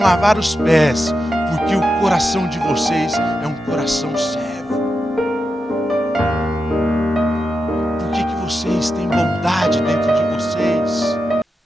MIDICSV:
0, 0, Header, 1, 2, 480
1, 0, Start_track
1, 0, Key_signature, -3, "major"
1, 0, Tempo, 1063830
1, 13, Time_signature, 3, 2, 24, 8
1, 492, Tempo, 1027397
1, 2412, Tempo, 986842
1, 4332, Tempo, 949367
1, 5481, End_track
2, 0, Start_track
2, 0, Title_t, "Upright piano"
2, 0, Program_c, 0, 0
2, 0, Control_c, 0, 64, 127
2, 5, Note_on_c, 0, 77, 99
2, 21, Control_c, 0, 64, 0
2, 21, Note_on_c, 0, 39, 61
2, 104, Control_c, 0, 64, 127
2, 252, Note_off_c, 0, 39, 0
2, 266, Note_on_c, 0, 55, 50
2, 267, Note_on_c, 0, 58, 51
2, 268, Note_on_c, 0, 63, 61
2, 482, Note_on_c, 0, 75, 74
2, 489, Note_off_c, 0, 77, 0
2, 598, Note_on_c, 0, 77, 95
2, 607, Note_off_c, 0, 75, 0
2, 717, Note_off_c, 0, 55, 0
2, 718, Note_off_c, 0, 58, 0
2, 718, Note_off_c, 0, 63, 0
2, 719, Note_on_c, 0, 79, 89
2, 723, Note_off_c, 0, 77, 0
2, 733, Note_on_c, 0, 55, 51
2, 736, Note_on_c, 0, 58, 51
2, 739, Note_on_c, 0, 63, 56
2, 833, Note_on_c, 0, 80, 105
2, 843, Note_off_c, 0, 79, 0
2, 956, Note_on_c, 0, 79, 88
2, 961, Note_off_c, 0, 80, 0
2, 1194, Note_off_c, 0, 55, 0
2, 1196, Note_off_c, 0, 58, 0
2, 1198, Note_off_c, 0, 63, 0
2, 1202, Note_on_c, 0, 80, 87
2, 1205, Note_off_c, 0, 79, 0
2, 1217, Note_on_c, 0, 58, 53
2, 1218, Note_on_c, 0, 55, 46
2, 1220, Note_on_c, 0, 63, 56
2, 1317, Note_on_c, 0, 79, 93
2, 1328, Note_off_c, 0, 80, 0
2, 1436, Note_off_c, 0, 58, 0
2, 1437, Note_off_c, 0, 55, 0
2, 1438, Note_off_c, 0, 63, 0
2, 1444, Note_off_c, 0, 79, 0
2, 1447, Note_on_c, 0, 77, 98
2, 1459, Control_c, 0, 64, 0
2, 1460, Note_on_c, 0, 34, 65
2, 1548, Control_c, 0, 64, 127
2, 1687, Note_off_c, 0, 34, 0
2, 1698, Note_on_c, 0, 56, 51
2, 1699, Note_on_c, 0, 60, 47
2, 1702, Note_on_c, 0, 62, 54
2, 1918, Note_on_c, 0, 74, 96
2, 1928, Note_off_c, 0, 77, 0
2, 2160, Note_off_c, 0, 56, 0
2, 2160, Note_off_c, 0, 60, 0
2, 2162, Note_off_c, 0, 62, 0
2, 2176, Note_on_c, 0, 56, 55
2, 2178, Note_on_c, 0, 60, 56
2, 2179, Note_on_c, 0, 62, 58
2, 2400, Note_on_c, 0, 70, 88
2, 2405, Note_off_c, 0, 74, 0
2, 2633, Note_off_c, 0, 56, 0
2, 2634, Note_off_c, 0, 60, 0
2, 2635, Note_off_c, 0, 62, 0
2, 2653, Note_on_c, 0, 56, 46
2, 2653, Note_on_c, 0, 60, 49
2, 2656, Note_on_c, 0, 62, 52
2, 2752, Note_on_c, 0, 74, 93
2, 2766, Note_off_c, 0, 70, 0
2, 2874, Note_on_c, 0, 77, 100
2, 2875, Note_off_c, 0, 56, 0
2, 2875, Note_off_c, 0, 60, 0
2, 2877, Note_off_c, 0, 62, 0
2, 2884, Note_off_c, 0, 74, 0
2, 2893, Note_on_c, 0, 39, 74
2, 2903, Control_c, 0, 64, 0
2, 2981, Control_c, 0, 64, 127
2, 3131, Note_off_c, 0, 39, 0
2, 3144, Note_on_c, 0, 55, 57
2, 3144, Note_on_c, 0, 58, 60
2, 3144, Note_on_c, 0, 63, 60
2, 3365, Note_on_c, 0, 75, 88
2, 3369, Note_off_c, 0, 77, 0
2, 3597, Note_off_c, 0, 55, 0
2, 3597, Note_off_c, 0, 58, 0
2, 3597, Note_off_c, 0, 63, 0
2, 3618, Note_on_c, 0, 55, 61
2, 3619, Note_on_c, 0, 58, 53
2, 3620, Note_on_c, 0, 63, 60
2, 3836, Note_on_c, 0, 79, 89
2, 3843, Note_off_c, 0, 75, 0
2, 4072, Note_off_c, 0, 55, 0
2, 4073, Note_off_c, 0, 58, 0
2, 4073, Note_off_c, 0, 63, 0
2, 4092, Note_on_c, 0, 55, 52
2, 4097, Note_on_c, 0, 58, 54
2, 4098, Note_on_c, 0, 63, 61
2, 4309, Note_on_c, 0, 31, 74
2, 4313, Note_off_c, 0, 55, 0
2, 4315, Note_off_c, 0, 58, 0
2, 4316, Note_off_c, 0, 63, 0
2, 4320, Note_on_c, 0, 77, 109
2, 4324, Note_off_c, 0, 79, 0
2, 4340, Control_c, 0, 64, 0
2, 4432, Control_c, 0, 64, 127
2, 4558, Note_off_c, 0, 31, 0
2, 4570, Note_on_c, 0, 75, 106
2, 4571, Note_off_c, 0, 77, 0
2, 4589, Note_on_c, 0, 55, 60
2, 4589, Note_on_c, 0, 58, 57
2, 4595, Note_on_c, 0, 63, 59
2, 4688, Note_on_c, 0, 74, 92
2, 4694, Note_off_c, 0, 75, 0
2, 4805, Note_on_c, 0, 75, 102
2, 4811, Note_off_c, 0, 74, 0
2, 5037, Note_off_c, 0, 55, 0
2, 5037, Note_off_c, 0, 58, 0
2, 5040, Note_off_c, 0, 63, 0
2, 5062, Note_on_c, 0, 58, 58
2, 5064, Note_on_c, 0, 55, 53
2, 5065, Note_on_c, 0, 63, 59
2, 5278, Note_on_c, 0, 74, 88
2, 5284, Note_off_c, 0, 75, 0
2, 5422, Note_on_c, 0, 75, 87
2, 5429, Note_off_c, 0, 74, 0
2, 5481, Note_off_c, 0, 55, 0
2, 5481, Note_off_c, 0, 58, 0
2, 5481, Note_off_c, 0, 63, 0
2, 5481, Note_off_c, 0, 75, 0
2, 5481, End_track
0, 0, End_of_file